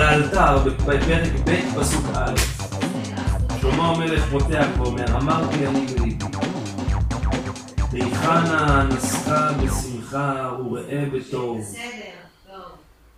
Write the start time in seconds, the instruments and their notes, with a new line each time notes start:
0.01 detuned saw bass F1, acid bass G2, kick, closed hi-hat
0.11 acid bass G3, snare, clap, closed hi-hat
0.24 acid bass G2, closed hi-hat
0.34 detuned saw bass G1, closed hi-hat
0.47 closed hi-hat
0.56 detuned saw bass G1, acid bass G2, kick, closed hi-hat
0.69 closed hi-hat
0.79 detuned saw bass A#1, acid bass G2, kick, closed hi-hat
0.91 acid bass G2, closed hi-hat
1.01 acid bass G3, snare, clap, closed hi-hat
1.14 acid bass G2, kick, closed hi-hat
1.25 closed hi-hat
1.37 acid bass F2, closed hi-hat
1.47 acid bass G2, snare, closed hi-hat
1.53 snare, closed hi-hat
1.59 snare, closed hi-hat
1.64 snare, closed hi-hat
1.69 acid bass A2, snare, closed hi-hat
1.81 detuned saw bass D2, acid bass G2, snare, closed hi-hat
1.92 detuned saw bass A#1, acid bass G3, clap, closed hi-hat
2.04 detuned saw bass G2, acid bass C3, snare, closed hi-hat
2.14 detuned saw bass F1, closed hi-hat
2.27 acid bass C3, closed hi-hat
2.36 acid bass G2, kick, closed hi-hat
2.50 closed hi-hat
2.59 acid bass G2, closed hi-hat
2.72 acid bass G2, closed hi-hat
2.81 acid bass G3, snare, clap, closed hi-hat
2.94 acid bass G2, snare, closed hi-hat
3.04 closed hi-hat
3.17 acid bass F2, snare, closed hi-hat
3.27 acid bass G2, kick, closed hi-hat
3.40 kick, closed hi-hat
3.49 acid bass A#2, snare, closed hi-hat
3.62 acid bass G2, kick, closed hi-hat
3.72 acid bass G3, snare, clap, closed hi-hat
3.84 acid bass G2, closed hi-hat
3.95 closed hi-hat
4.07 closed hi-hat
4.17 acid bass G2, kick, closed hi-hat
4.30 closed hi-hat
4.40 acid bass G2, kick, closed hi-hat
4.52 acid bass G2, closed hi-hat
4.62 acid bass G3, snare, clap, closed hi-hat
4.74 acid bass G2, kick, closed hi-hat
4.85 closed hi-hat
4.97 acid bass F2, closed hi-hat
5.07 acid bass G2, kick, closed hi-hat
5.20 closed hi-hat
5.30 acid bass A#2, snare, closed hi-hat
5.42 acid bass G2, snare, closed hi-hat
5.52 acid bass G3, snare, clap, closed hi-hat
5.65 acid bass G2, snare, closed hi-hat
5.75 snare, closed hi-hat
5.88 closed hi-hat
5.97 acid bass G2, kick, closed hi-hat
6.10 closed hi-hat
6.20 acid bass G2, closed hi-hat
6.33 acid bass G2, closed hi-hat
6.43 acid bass G3, snare, clap, closed hi-hat
6.55 acid bass G2, snare, closed hi-hat
6.66 closed hi-hat
6.78 acid bass F2, snare, closed hi-hat
6.88 acid bass G2, kick, closed hi-hat
7.00 kick, closed hi-hat
7.10 acid bass A#2, snare, closed hi-hat
7.23 acid bass G2, kick, closed hi-hat
7.32 acid bass G3, snare, clap, closed hi-hat
7.45 acid bass G2, closed hi-hat
7.56 closed hi-hat
7.68 closed hi-hat
7.78 acid bass G2, kick, closed hi-hat
7.91 closed hi-hat
8.00 acid bass G2, snare, closed hi-hat
8.13 acid bass G2, snare, closed hi-hat
8.23 acid bass G3, snare, clap, closed hi-hat
8.35 acid bass G2, snare, closed hi-hat
8.46 closed hi-hat
8.58 acid bass F2, closed hi-hat
8.68 acid bass G2, kick, closed hi-hat
8.81 kick, closed hi-hat
8.91 acid bass A#2, snare, closed hi-hat
9.03 acid bass G2, snare, closed hi-hat
9.13 acid bass G3, snare, clap, closed hi-hat
9.26 acid bass G2, snare, closed hi-hat
9.36 snare, closed hi-hat
9.49 snare, closed hi-hat
9.59 detuned saw bass G1, acid bass G2, kick, snare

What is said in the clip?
האלתר בפרק ב' פסוק א', שלמה המלך פותח ואומר, אמרתי אני בליבי, היכנה אנסך בשמחה וראה בטוב,